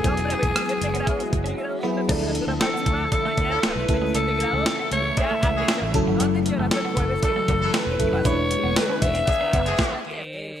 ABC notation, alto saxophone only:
X:1
M:4/4
L:1/8
Q:1/4=117
K:Emix
V:1 name="Alto saxophone"
G6- G z | z2 A2 A2 B2 | A3 c e3 z | z2 A2 A2 B2 |
c2 B e4 z |]